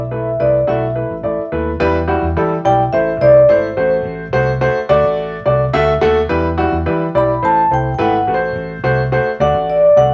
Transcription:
Already playing: B1 E5
0.11 A3 E4 B4
0.40 C2 A3 E4 B4 D5
0.67 B1 A3 E4 F#4 E5
0.95 A3 E4 B4
1.11 A1
1.23 A1 A3 E4 D5
1.52 D#2 A3 E4 B4
1.80 E2 G3 E4 B4
2.08 G3 E4 F#4
2.22 E2
2.36 E3 G3 E4 A4
2.65 B1 G3 E4 D5 G5
2.93 A1 A3 E4 C5 E5
3.21 C2 A3 E4 C5 D5
3.49 G#1 A3 E4 C5
3.77 A1 A3 F#4 C5
4.05 A1
4.33 C2 A3 F#4 C5
4.61 A3 F#4 C5
4.89 D2 A3 F#4 D5
5.04 A1
5.46 C2 A3 F#4 D5
5.73 D2 A3 F#4 E5
6.01 D#2 A3 F#4 A4
6.29 E2 G3 E4 B4
6.57 G3 E4 F#4
6.72 E2
6.86 E3 G3 E4 B4
7.15 B1 G3 E4 D5 B5
7.42 A1 A3 E4 C5 A5
7.71 C2 A3 E4 C5 G5
7.94 G5
7.98 G#1 A3 E4 B4 F#5
8.27 A1 A3 F#4 B4
8.34 C5
8.56 A1
8.83 C2 A3 F#4 C5
9.12 A3 F#4 C5
9.40 D2 A3 F#4 D5 F#5
9.55 A1
9.70 D5
9.96 C2 A3 F#4 D5 F#5

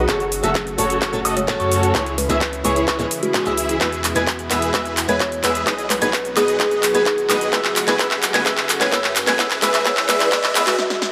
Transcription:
Already playing: F#3 F#4
0.08 F#1 C#3 F#3 A3 C#4 A4 C#5 C#6, kick, clap, closed hi-hat, shaker
0.20 closed hi-hat, shaker
0.32 open hi-hat, shaker
0.43 F#1 F#3 A3 C#4 F#4 A4 E5 E6, closed hi-hat, shaker
0.55 kick, clap, closed hi-hat, shaker
0.67 closed hi-hat, shaker
0.78 F#1 F#3 A3 C#4 F#4 A4 C#5 C#6, open hi-hat, shaker
0.90 closed hi-hat, shaker
1.02 F#1 F#4 A4 C#5 C#6, kick, clap, closed hi-hat, shaker
1.13 F#3 A3 C#4 A4, closed hi-hat, shaker
1.25 F#1 F#4 A4 D#5 D#6, open hi-hat, shaker
1.37 C#5, closed hi-hat, shaker
1.48 F#3 A3 C#4 A4, kick, clap, closed hi-hat, shaker
1.60 F#2 F#4 A4 C#5 C#6, closed hi-hat, shaker
1.72 open hi-hat, shaker
1.83 closed hi-hat, shaker
1.94 C#2 E3 G#3 C#4 E4 G#4 C#5 C#6, kick, clap, closed hi-hat, shaker
2.06 closed hi-hat, shaker
2.18 B4, open hi-hat, shaker
2.29 C#2 E3 G#3 C#4 E4 G#4 E5 E6, closed hi-hat, shaker
2.41 kick, clap, closed hi-hat, shaker
2.53 closed hi-hat, shaker
2.64 C#2 E3 G#3 C#4 E4 G#4 B4 C#5 C#6, open hi-hat, shaker
2.76 closed hi-hat, shaker
2.88 C#2 E4 G#4 C#5 C#6, kick, clap, closed hi-hat, shaker
2.99 E3 G#3 C#4 G#4, closed hi-hat, shaker
3.11 open hi-hat, shaker
3.23 F#4, closed hi-hat, shaker
3.34 E3 G#3 C#4 G#4, kick, clap, closed hi-hat, shaker
3.45 C#2 E3 G#3 C#4 E4 G#4 E5 E6, closed hi-hat, shaker
3.58 open hi-hat, shaker
3.69 closed hi-hat, shaker
3.80 E2 B2 G#3 B3 E4 G#4 B4 E5 E6, kick, clap, closed hi-hat, riser, shaker
3.92 closed hi-hat, shaker
4.04 clap, open hi-hat, shaker
4.15 E2 G#3 B3 E4 G#4 B4 G#5 G#6, closed hi-hat, shaker
4.27 kick, clap, closed hi-hat, shaker
4.39 closed hi-hat, shaker
4.50 E2 G#3 B3 E4 G#4 B4 E5 E6, clap, open hi-hat, shaker
4.62 closed hi-hat, shaker
4.73 E2 G#3 B3 E4 B4 E5 E6, kick, clap, closed hi-hat, shaker
4.86 closed hi-hat, shaker
4.97 clap, open hi-hat, shaker
5.08 E2 G#3 B3 E4 G#4 B4 C#5 G#5 G#6, closed hi-hat, shaker
5.20 kick, clap, closed hi-hat, shaker
5.32 closed hi-hat, shaker
5.43 E2 G#3 B3 E4 G#4 B4 E5 E6, clap, open hi-hat, shaker
5.55 closed hi-hat, shaker
5.66 B1 D#3 F#3 G#3 B3 D#4 F#4 G#4 B4 D#5 D#6, kick, clap, closed hi-hat, shaker
5.79 closed hi-hat, shaker
5.90 B4, clap, open hi-hat, shaker
6.01 B1 G#3 B3 D#4 G#4 B4 G#5 G#6, closed hi-hat, shaker
6.13 kick, clap, closed hi-hat, shaker
6.25 closed hi-hat, shaker
6.36 B1 G#3 B3 D#4 G#4 B4 D#5 D#6, clap, open hi-hat, shaker
6.48 closed hi-hat, shaker
6.59 B1 G#3 B3 D#4 G#4 B4 D#5 D#6, kick, clap, closed hi-hat, shaker
6.71 closed hi-hat, shaker
6.83 clap, open hi-hat, shaker
6.94 B1 G#3 B3 D#4 G#4 B4 G#5 G#6, closed hi-hat, shaker
7.06 kick, clap, closed hi-hat, shaker
7.18 closed hi-hat, shaker
7.29 B1 G#3 B3 D#4 G#4 B4 D#5 D#6, clap, open hi-hat, shaker
7.41 closed hi-hat, shaker
7.52 F#1 C#3 G#3 A3 B3 E4 G#4 B4 E5 E6, kick, clap, closed hi-hat, shaker
7.65 clap, closed hi-hat, shaker
7.76 clap, open hi-hat, shaker
7.87 F#1 G#3 B3 E4 G#4 B4 G#5 G#6, clap, closed hi-hat, shaker
7.99 F#1 G#3 B3 E4 G#4 B4 E5 E6, kick, clap, closed hi-hat, shaker
8.11 clap, closed hi-hat, shaker
8.23 clap, open hi-hat, shaker
8.34 F#1 G#3 B3 E4 G#4 B4 G#5 G#6, clap, closed hi-hat, shaker
8.45 F#1 G#3 B3 E4 G#4 B4 E5 E6, kick, clap, closed hi-hat, shaker
8.58 clap, closed hi-hat, shaker
8.69 clap, open hi-hat, shaker
8.80 F#1 G#3 B3 E4 G#4 B4 C#5 G#5 G#6, clap, closed hi-hat, shaker
8.92 F#2 G#3 B3 E4 G#4 B4 E5 E6, kick, clap, closed hi-hat, shaker
9.04 clap, closed hi-hat, shaker
9.16 clap, open hi-hat, shaker
9.27 C#2 G#3 B3 E4 G#4 B4 G#5 G#6, clap, closed hi-hat, shaker
9.38 C#2 E3 G#3 B3 E4 G#4 B4 E5 E6, kick, clap, closed hi-hat, shaker
9.51 clap, closed hi-hat, shaker
9.62 C#2 G#3 B3 E4 G#4 B4 E5 E6, clap, open hi-hat, shaker
9.74 clap, closed hi-hat, shaker
9.85 C#2 G#3 B3 E4 G#4 B4 E5 E6, kick, clap, closed hi-hat, shaker
9.97 clap, closed hi-hat, shaker
10.08 C#2 G#3 B3 E4 G#4 B4 E5 E6, clap, open hi-hat, shaker
10.20 clap, closed hi-hat, shaker
10.31 C#2 G#3 B3 E4 B4 E6, kick, clap, closed hi-hat, shaker
10.44 clap, closed hi-hat, shaker
10.55 C#2 G#3 B3 E4 G#4 B4 E5 E6, clap, open hi-hat, shaker
10.67 F#4, clap, closed hi-hat, shaker
10.79 snare
10.90 snare
11.02 snare

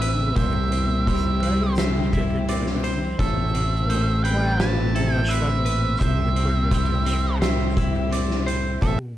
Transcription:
Already playing: A1 C3 A3 C4 E4 B4 E5
0.02 B4, closed hi-hat
0.36 C2 C3 C4 E4 G4 C5 E5, kick, closed hi-hat
0.72 C4, closed hi-hat
1.07 G3 C5, kick, closed hi-hat
1.43 C4, closed hi-hat
1.78 C5 E5, snare, closed hi-hat
2.13 E4 E5, kick, closed hi-hat
2.49 C4 D5, closed hi-hat
2.66 snare
2.84 C5, closed hi-hat
3.18 A1 A2 A3 C4 A4 E5, kick, closed hi-hat
3.54 C4, closed hi-hat
3.90 A3 C5, closed hi-hat
4.24 C4 B4 G5, closed hi-hat
4.58 B4 A5, snare, closed hi-hat
4.95 E4 A4, closed hi-hat
5.13 G5
5.29 C4 B4 E5, closed hi-hat
5.65 B4, closed hi-hat
6.00 C2 C3 C4 E4 G4 C5 E5, kick, closed hi-hat
6.36 C4, closed hi-hat
6.71 G3 C5, kick, closed hi-hat
7.06 C4, closed hi-hat
7.41 C5 E5, snare, closed hi-hat
7.77 E4 E5, kick, closed hi-hat
8.11 C4 D5, closed hi-hat
8.30 snare
8.46 C5, closed hi-hat
8.82 A1 A2 C3 A3 A4 E5, kick, closed hi-hat

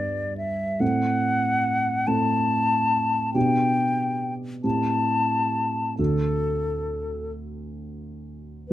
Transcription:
Already playing: G2 B3 D4 B4 D5
0.38 E5
0.80 A2 C4 A4 F#5
2.07 A2 C4 A4 A5
3.34 B2 B3 D4 G4 G5
4.64 A2 C4 E4 G4 A5
5.98 D2 D4 F#4 A4
8.69 B4

